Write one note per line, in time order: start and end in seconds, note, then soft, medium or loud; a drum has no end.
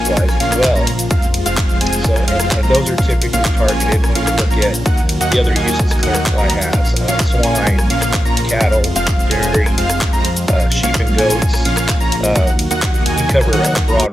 0.00 0.38 A#1 medium
0.00 1.09 C#3 medium
0.00 2.94 F3 medium
0.00 0.38 A#3 medium
0.00 1.07 A#3 medium
0.00 0.37 C#4 medium
0.00 0.38 F4 medium
0.00 4.82 F4 loud
0.00 0.37 C#5 medium
0.00 0.37 G#5 medium
0.00 0.38 G#5 medium
0.05 closed hi-hat medium
0.05 cabasa medium
0.17 kick loud
0.17 closed hi-hat medium
0.17 cabasa medium
0.29 cross-stick medium
0.29 closed hi-hat soft
0.29 cabasa soft
0.40 0.73 A#1 loud
0.40 0.73 A#3 medium
0.40 0.73 C#4 medium
0.40 0.73 F4 medium
0.40 0.73 C#5 medium
0.40 0.73 F5 medium
0.40 0.73 F5 loud
0.40 open hi-hat loud
0.40 ride medium
0.52 cross-stick medium
0.52 clap soft
0.52 closed hi-hat medium
0.52 cabasa medium
0.64 kick loud
0.64 clap loud
0.64 closed hi-hat medium
0.64 cabasa medium
0.75 1.08 A#1 loud
0.75 0.90 A#3 medium
0.75 0.90 C#4 medium
0.75 0.90 F4 medium
0.75 0.90 C#5 medium
0.75 0.90 A#5 loud
0.75 closed hi-hat soft
0.75 cabasa soft
0.87 open hi-hat loud
0.87 ride medium
0.99 closed hi-hat medium
0.99 cabasa medium
1.10 2.96 C3 medium
1.10 2.96 G#3 medium
1.10 1.26 G#3 medium
1.10 1.26 C4 medium
1.10 1.26 F4 medium
1.10 1.26 C5 medium
1.10 1.26 F5 loud
1.10 kick loud
1.10 closed hi-hat medium
1.10 cabasa medium
1.22 closed hi-hat soft
1.22 cabasa soft
1.34 open hi-hat loud
1.34 ride medium
1.46 1.79 F1 loud
1.46 1.78 G#3 medium
1.46 1.78 C4 medium
1.46 1.78 F4 medium
1.46 1.78 C5 medium
1.46 1.78 F5 loud
1.46 closed hi-hat medium
1.46 cabasa medium
1.57 kick loud
1.57 clap loud
1.57 closed hi-hat medium
1.57 cabasa medium
1.69 closed hi-hat soft
1.69 cabasa soft
1.81 2.25 F1 loud
1.81 2.25 G#3 medium
1.81 2.25 C4 medium
1.81 2.25 F4 medium
1.81 2.25 C5 medium
1.81 2.25 G#5 medium
1.81 open hi-hat loud
1.81 ride medium
1.93 closed hi-hat medium
1.93 cabasa medium
2.04 kick loud
2.04 closed hi-hat medium
2.04 cabasa medium
2.16 cross-stick medium
2.16 closed hi-hat soft
2.16 cabasa soft
2.28 2.61 F1 loud
2.28 2.60 G#3 medium
2.28 2.60 C4 medium
2.28 2.60 F4 medium
2.28 2.60 C5 medium
2.28 2.60 F5 medium
2.28 2.60 F5 loud
2.28 open hi-hat loud
2.28 ride medium
2.40 cross-stick medium
2.40 closed hi-hat medium
2.40 cabasa medium
2.51 kick loud
2.51 clap loud
2.51 closed hi-hat medium
2.51 cabasa medium
2.63 2.96 F2 loud
2.63 2.78 G#3 medium
2.63 2.78 C4 medium
2.63 2.78 F4 medium
2.63 2.78 C5 medium
2.63 2.78 A#5 loud
2.63 closed hi-hat soft
2.63 cabasa soft
2.75 open hi-hat loud
2.75 ride medium
2.86 closed hi-hat medium
2.86 cabasa medium
2.98 3.31 A#1 loud
2.98 4.84 C#3 medium
2.98 4.84 F3 medium
2.98 8.57 A#3 medium
2.98 3.13 A#3 medium
2.98 3.13 C#4 medium
2.98 3.13 F4 medium
2.98 3.13 C#5 medium
2.98 3.13 F5 loud
2.98 kick loud
2.98 closed hi-hat medium
2.98 cabasa medium
3.10 closed hi-hat soft
3.10 cabasa soft
3.22 open hi-hat loud
3.22 ride medium
3.33 3.66 A#1 loud
3.33 3.66 A#3 loud
3.33 3.66 C#4 medium
3.33 3.66 F4 medium
3.33 3.66 C#5 medium
3.33 3.66 F5 loud
3.33 closed hi-hat medium
3.33 cabasa medium
3.45 kick loud
3.45 clap loud
3.45 closed hi-hat medium
3.45 cabasa medium
3.57 closed hi-hat soft
3.57 cabasa soft
3.68 4.13 A#1 loud
3.68 4.13 A#3 medium
3.68 4.13 C#4 medium
3.68 4.13 F4 medium
3.68 4.13 C#5 medium
3.68 4.13 G#5 medium
3.68 open hi-hat loud
3.68 ride medium
3.80 closed hi-hat medium
3.80 cabasa medium
3.92 kick loud
3.92 closed hi-hat medium
3.92 cabasa medium
4.04 cross-stick medium
4.04 closed hi-hat soft
4.04 cabasa soft
4.15 4.48 A#1 loud
4.15 4.48 A#3 medium
4.15 4.48 C#4 medium
4.15 4.48 F4 medium
4.15 4.48 C#5 medium
4.15 4.48 F5 loud
4.15 open hi-hat loud
4.15 ride medium
4.27 cross-stick medium
4.27 clap soft
4.27 closed hi-hat medium
4.27 cabasa medium
4.39 kick loud
4.39 clap loud
4.39 closed hi-hat medium
4.39 cabasa medium
4.50 4.83 A#1 loud
4.50 4.65 A#3 loud
4.50 4.65 C#4 medium
4.50 4.65 F4 medium
4.50 4.65 C#5 medium
4.50 4.65 A#5 loud
4.50 closed hi-hat soft
4.50 cabasa soft
4.62 open hi-hat loud
4.62 ride medium
4.74 closed hi-hat soft
4.74 cabasa medium
4.86 5.18 D#2 loud
4.86 6.71 D#3 medium
4.86 6.71 F#3 medium
4.86 5.01 A#3 medium
4.86 5.01 D#4 medium
4.86 6.71 F#4 loud
4.86 5.01 F#4 medium
4.86 5.01 D#5 medium
4.86 5.01 F#5 loud
4.86 kick loud
4.86 closed hi-hat medium
4.86 cabasa medium
4.97 closed hi-hat soft
4.97 cabasa soft
5.09 open hi-hat loud
5.09 ride medium
5.21 5.54 D#2 loud
5.21 5.53 A#3 loud
5.21 5.53 D#4 medium
5.21 5.53 F#4 medium
5.21 5.53 D#5 medium
5.21 5.53 F#5 loud
5.21 closed hi-hat soft
5.21 cabasa medium
5.32 kick loud
5.32 clap loud
5.32 closed hi-hat medium
5.32 cabasa medium
5.44 closed hi-hat soft
5.44 cabasa soft
5.56 6.00 D#2 medium
5.56 6.00 A#3 medium
5.56 6.00 D#4 medium
5.56 6.00 F#4 medium
5.56 6.00 D#5 medium
5.56 6.00 G#5 medium
5.56 open hi-hat loud
5.56 ride medium
5.68 closed hi-hat soft
5.68 cabasa medium
5.79 kick loud
5.79 closed hi-hat medium
5.79 cabasa medium
5.91 cross-stick medium
5.91 closed hi-hat soft
5.91 cabasa soft
6.03 6.36 D#2 medium
6.03 6.35 A#3 medium
6.03 6.35 D#4 medium
6.03 6.35 F#4 medium
6.03 6.35 D#5 medium
6.03 6.35 F#5 loud
6.03 6.35 F#5 medium
6.03 open hi-hat loud
6.03 ride medium
6.14 cross-stick medium
6.14 clap soft
6.14 closed hi-hat medium
6.14 cabasa medium
6.26 kick loud
6.26 clap loud
6.26 closed hi-hat medium
6.26 cabasa medium
6.38 6.71 D#2 medium
6.38 6.53 A#3 medium
6.38 6.53 D#4 medium
6.38 6.53 F#4 medium
6.38 6.53 D#5 medium
6.38 6.53 A#5 loud
6.38 closed hi-hat soft
6.38 cabasa soft
6.50 open hi-hat loud
6.50 ride medium
6.61 closed hi-hat medium
6.61 cabasa medium
6.73 8.59 C#3 medium
6.73 10.44 F3 medium
6.73 6.88 A#3 medium
6.73 6.88 C#4 medium
6.73 12.32 F4 loud
6.73 6.88 F4 medium
6.73 6.88 C#5 medium
6.73 6.88 F5 loud
6.73 kick loud
6.73 closed hi-hat medium
6.73 cabasa medium
6.85 closed hi-hat soft
6.85 cabasa soft
6.96 open hi-hat loud
6.96 ride medium
7.08 7.41 A#1 loud
7.08 7.41 A#3 medium
7.08 7.41 C#4 medium
7.08 7.41 F4 medium
7.08 7.41 C#5 medium
7.08 7.41 F5 loud
7.08 closed hi-hat soft
7.08 cabasa medium
7.20 kick loud
7.20 clap loud
7.20 closed hi-hat medium
7.20 cabasa medium
7.32 closed hi-hat soft
7.32 cabasa soft
7.43 7.88 A#1 loud
7.43 7.88 A#3 medium
7.43 7.88 C#4 medium
7.43 7.88 F4 medium
7.43 7.88 C#5 medium
7.43 7.88 G#5 medium
7.43 open hi-hat loud
7.43 ride medium
7.55 closed hi-hat medium
7.55 cabasa medium
7.67 kick loud
7.67 closed hi-hat medium
7.67 cabasa medium
7.79 cross-stick medium
7.79 closed hi-hat soft
7.79 cabasa soft
7.90 8.23 A#1 medium
7.90 8.23 A#3 medium
7.90 8.23 C#4 medium
7.90 8.23 F4 medium
7.90 8.23 C#5 medium
7.90 8.23 F5 medium
7.90 8.23 F5 loud
7.90 open hi-hat loud
7.90 ride medium
8.02 cross-stick medium
8.02 clap soft
8.02 closed hi-hat medium
8.02 cabasa medium
8.13 kick loud
8.13 clap loud
8.13 closed hi-hat medium
8.13 cabasa medium
8.25 8.58 A#1 loud
8.25 8.40 A#3 loud
8.25 8.40 C#4 medium
8.25 8.40 F4 medium
8.25 8.40 C#5 medium
8.25 8.40 A#5 loud
8.25 closed hi-hat soft
8.25 cabasa soft
8.37 open hi-hat loud
8.37 ride medium
8.49 closed hi-hat soft
8.49 cabasa medium
8.61 8.93 F1 medium
8.61 10.46 C3 medium
8.61 10.46 G#3 medium
8.61 8.76 G#3 medium
8.61 8.76 C4 medium
8.61 8.76 F4 medium
8.61 8.76 C5 medium
8.61 8.76 F5 loud
8.61 kick loud
8.61 closed hi-hat medium
8.61 cabasa medium
8.72 closed hi-hat soft
8.72 cabasa soft
8.84 open hi-hat loud
8.84 ride medium
8.96 9.29 F1 loud
8.96 9.28 G#3 medium
8.96 9.28 C4 medium
8.96 9.28 F4 medium
8.96 9.28 C5 medium
8.96 9.28 F5 loud
8.96 closed hi-hat medium
8.96 cabasa medium
9.07 kick loud
9.07 clap loud
9.07 closed hi-hat medium
9.07 cabasa medium
9.19 closed hi-hat soft
9.19 cabasa soft
9.31 9.75 F1 loud
9.31 9.75 G#3 medium
9.31 9.75 C4 medium
9.31 9.75 F4 medium
9.31 9.75 C5 medium
9.31 9.75 G#5 medium
9.31 open hi-hat loud
9.31 ride medium
9.43 closed hi-hat medium
9.43 cabasa medium
9.54 kick loud
9.54 closed hi-hat medium
9.54 cabasa medium
9.66 cross-stick medium
9.66 closed hi-hat soft
9.66 cabasa soft
9.78 10.11 F1 loud
9.78 10.10 G#3 medium
9.78 10.10 C4 medium
9.78 10.10 F4 medium
9.78 10.10 C5 medium
9.78 10.10 F5 loud
9.78 open hi-hat loud
9.78 ride medium
9.90 cross-stick medium
9.90 closed hi-hat medium
9.90 cabasa medium
10.01 kick loud
10.01 clap loud
10.01 closed hi-hat medium
10.01 cabasa medium
10.13 10.46 F2 loud
10.13 10.28 G#3 loud
10.13 10.28 C4 medium
10.13 10.28 F4 medium
10.13 10.28 C5 medium
10.13 10.28 A#5 loud
10.13 closed hi-hat soft
10.13 cabasa soft
10.25 open hi-hat loud
10.25 ride medium
10.36 closed hi-hat medium
10.36 cabasa medium
10.48 10.81 A#1 loud
10.48 12.34 C#3 medium
10.48 12.34 F3 medium
10.48 10.63 A#3 medium
10.48 14.07 A#3 medium
10.48 10.63 C#4 medium
10.48 10.63 F4 medium
10.48 10.63 C#5 medium
10.48 10.63 F5 loud
10.48 kick loud
10.48 closed hi-hat medium
10.48 cabasa medium
10.60 closed hi-hat soft
10.60 cabasa soft
10.72 open hi-hat loud
10.72 ride medium
10.83 11.16 A#1 loud
10.83 11.16 A#3 loud
10.83 11.16 C#4 medium
10.83 11.16 F4 medium
10.83 11.16 C#5 medium
10.83 11.16 F5 loud
10.83 closed hi-hat medium
10.83 cabasa medium
10.95 kick loud
10.95 clap loud
10.95 closed hi-hat medium
10.95 cabasa medium
11.07 closed hi-hat soft
11.07 cabasa soft
11.18 11.63 A#1 loud
11.18 11.63 A#3 medium
11.18 11.63 C#4 medium
11.18 11.63 F4 medium
11.18 11.63 C#5 medium
11.18 11.63 G#5 medium
11.18 open hi-hat loud
11.18 ride medium
11.30 closed hi-hat medium
11.30 cabasa medium
11.42 kick loud
11.42 closed hi-hat medium
11.42 cabasa medium
11.54 cross-stick medium
11.54 closed hi-hat soft
11.54 cabasa soft
11.65 11.98 A#1 loud
11.65 11.98 A#3 medium
11.65 11.98 C#4 medium
11.65 11.98 F4 medium
11.65 11.98 C#5 medium
11.65 11.98 F5 medium
11.65 11.98 F5 loud
11.65 open hi-hat loud
11.65 ride medium
11.77 cross-stick medium
11.77 clap soft
11.77 closed hi-hat medium
11.77 cabasa medium
11.89 kick loud
11.89 clap loud
11.89 closed hi-hat medium
11.89 cabasa medium
12.00 12.33 A#1 loud
12.00 12.15 A#3 medium
12.00 12.15 C#4 medium
12.00 12.15 F4 medium
12.00 12.15 C#5 medium
12.00 12.15 A#5 loud
12.00 closed hi-hat soft
12.00 cabasa soft
12.12 open hi-hat loud
12.12 ride medium
12.24 closed hi-hat medium
12.24 cabasa medium
12.36 14.07 D#3 medium
12.36 14.07 F#3 medium
12.36 12.51 A#3 medium
12.36 12.51 D#4 medium
12.36 14.07 F#4 loud
12.36 12.51 F#4 medium
12.36 12.51 D#5 medium
12.36 12.51 F#5 loud
12.36 kick loud
12.36 closed hi-hat medium
12.36 cabasa medium
12.47 closed hi-hat soft
12.47 cabasa soft
12.59 open hi-hat loud
12.59 ride medium
12.71 13.04 D#2 loud
12.71 13.03 A#3 medium
12.71 13.03 D#4 medium
12.71 13.03 F#4 medium
12.71 13.03 D#5 medium
12.71 13.03 F#5 loud
12.71 closed hi-hat medium
12.71 cabasa medium
12.82 kick loud
12.82 clap loud
12.82 closed hi-hat medium
12.82 cabasa medium
12.94 closed hi-hat soft
12.94 cabasa soft
13.06 13.50 D#2 loud
13.06 13.50 A#3 medium
13.06 13.50 D#4 medium
13.06 13.50 F#4 medium
13.06 13.50 D#5 medium
13.06 13.50 G#5 medium
13.06 open hi-hat loud
13.06 ride medium
13.18 closed hi-hat medium
13.18 cabasa medium
13.29 kick loud
13.29 closed hi-hat medium
13.29 cabasa medium
13.41 cross-stick medium
13.41 closed hi-hat soft
13.41 cabasa soft
13.53 13.86 D#2 loud
13.53 13.85 A#3 medium
13.53 13.85 D#4 medium
13.53 13.85 F#4 medium
13.53 13.85 D#5 medium
13.53 13.85 F#5 medium
13.53 13.85 F#5 loud
13.53 open hi-hat loud
13.53 ride medium
13.64 cross-stick medium
13.64 clap soft
13.64 closed hi-hat medium
13.64 cabasa medium
13.76 kick loud
13.76 clap loud
13.76 closed hi-hat medium
13.76 cabasa medium
13.88 14.07 D#2 loud
13.88 14.03 A#3 loud
13.88 14.03 D#4 medium
13.88 14.03 F#4 medium
13.88 14.03 D#5 medium
13.88 14.03 A#5 loud
13.88 closed hi-hat soft
13.88 cabasa soft
14.00 open hi-hat loud
14.00 ride medium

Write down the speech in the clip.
flies as well. So, and and those are typically targeted when we look at the other uses Clarifly has: uh, swine, cattle, dairy, uh, sheep and goats. Um, we cover a broad